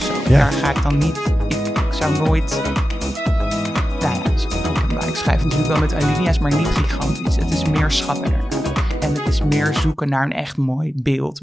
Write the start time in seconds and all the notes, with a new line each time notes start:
Already playing: B3 B4, riser
0.01 F#3 G#3 B3 D#4 G#4, finger snap, open hi-hat, shaker
0.15 closed hi-hat, shaker
0.26 C#2 E3 C#4 D#4 E4 B4 D#6, kick, closed hi-hat, crash, shaker
0.40 shaker
0.51 C#3 E3 G#3 B3 D#4, open hi-hat, shaker
0.65 C#2 C#4 D#4 E4 F#4, closed hi-hat, shaker
0.77 kick, clap, closed hi-hat, shaker
0.90 E3 G#3 B3 D#4, finger snap, shaker
1.01 C#2, muted clean electric guitar stroke, open hi-hat, shaker
1.15 G#4, closed hi-hat, shaker
1.26 G#2 E3 G#3 B3 D#4, muted clean electric guitar stroke, kick, closed hi-hat, shaker
1.40 G#2, muted clean electric guitar stroke, shaker
1.51 E3 G#3 B3 D#5, finger snap, open hi-hat, shaker
1.65 closed hi-hat, shaker
1.76 C#4 D#4 E4 B4, kick, clap, closed hi-hat, shaker
1.90 E3 G#3 B3 C#4, shaker
2.01 F#2 F#4, open hi-hat, shaker
2.15 closed hi-hat, shaker
2.25 C#2 C#4 D#4 E4 B4, kick, closed hi-hat, shaker
2.40 C#3, shaker
2.51 C#3 E3 G#3 B3 D#4 B4, open hi-hat, shaker
2.64 C#2 C#4 D#4 E4 B4, closed hi-hat, shaker
2.76 kick, clap, closed hi-hat, shaker
2.90 E3 G#3 B3 D#4, finger snap, shaker
3.01 C#2, muted clean electric guitar stroke, open hi-hat, shaker
3.15 E5, closed hi-hat, shaker
3.26 E3 G#3 B3 D#4, muted clean electric guitar stroke, kick, closed hi-hat, shaker
3.39 G#2, muted clean electric guitar stroke, shaker
3.51 E3 G#3 B3 D#5, open hi-hat, shaker
3.65 finger snap, closed hi-hat, shaker
3.75 C#4 D#4 E4 B4, kick, clap, closed hi-hat, shaker
3.90 E3 G#3 B3 C#4, shaker
4.01 F#2, open hi-hat, shaker
4.15 closed hi-hat, shaker
4.25 E2 D#4 E4 F#4 G#4, kick, closed hi-hat, shaker
4.40 shaker
4.50 E1 F#3 G#3 B3, open hi-hat, shaker
4.52 D#4, shaker
4.64 E2 D#4 E4 F#4 G#4, closed hi-hat, shaker
4.76 kick, clap, closed hi-hat, shaker
4.90 F#3 G#3 B3 D#4, finger snap, shaker
5.01 E2, muted clean electric guitar stroke, open hi-hat, shaker
5.15 G#4, closed hi-hat, shaker
5.25 B1 F#3 G#3 B3 D#4, muted clean electric guitar stroke, kick, closed hi-hat, shaker
5.39 B1, muted clean electric guitar stroke, shaker
5.51 F#3 G#3 B3 D#4, finger snap, open hi-hat, shaker
5.65 closed hi-hat, shaker
5.76 D#4 E4 F#4 B4, kick, clap, closed hi-hat, shaker
5.90 F#3 G#3 B3 C#4, shaker
6.00 A1 C#4 F#4 G#4 B4, open hi-hat, shaker
6.15 closed hi-hat, shaker
6.26 A1, kick, closed hi-hat, shaker
6.40 A2, shaker
6.51 A2 F#3 G#3 B3 C#4 G#4, open hi-hat, shaker
6.64 A1 C#4 F#4 G#4 B4, closed hi-hat, shaker
6.75 kick, clap, closed hi-hat, shaker
6.77 shaker
6.90 F#3 G#3 B3 C#4, finger snap, shaker
7.01 A1, muted clean electric guitar stroke, open hi-hat, shaker
7.15 closed hi-hat, shaker
7.25 F#3 G#3 B3 C#4, muted clean electric guitar stroke, kick, closed hi-hat, shaker
7.39 E2, muted clean electric guitar stroke, open hi-hat, shaker
7.51 F#3 G#3 B3 C#4, open hi-hat, shaker
7.65 E1, finger snap, closed hi-hat, shaker
7.75 E2 C#4 F#4 G#4 C#5, kick, clap, closed hi-hat, shaker
7.90 F#3 G#3 B3 C#4, shaker
8.02 open hi-hat, shaker
8.15 closed hi-hat, shaker
8.25 C#2 D#4 E4 F#4 B4 C#5 F#5, kick, closed hi-hat, shaker
8.41 shaker
8.51 C#3 E3 G#3 B3 D#4, open hi-hat, shaker
8.64 C#2 D#4 E4 B4 C#5, closed hi-hat, shaker
8.77 kick, clap, closed hi-hat, shaker
8.90 E3 G#3 B3 D#4, finger snap, shaker
9.01 C#2, muted clean electric guitar stroke, open hi-hat, shaker
9.16 G#4, closed hi-hat, shaker
9.26 G#2 E3 G#3 B3 D#4, muted clean electric guitar stroke, kick, closed hi-hat, shaker
9.39 G#2, muted clean electric guitar stroke, shaker
9.52 E3 G#3 B3, finger snap, open hi-hat, shaker
9.66 closed hi-hat, shaker
9.76 D#4 E4 B4 E5, kick, clap, closed hi-hat, shaker
9.90 E3 G#3 B3 C#4, shaker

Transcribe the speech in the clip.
zo. Ja. Daar ga ik dan niet, ik, ik zou nooit nou ja, dat is ook niet waar. Ik schrijf natuurlijk wel met alinea's, maar niet gigantisch. Het is meer schappen daarna. En het is meer zoeken naar een echt mooi beeld.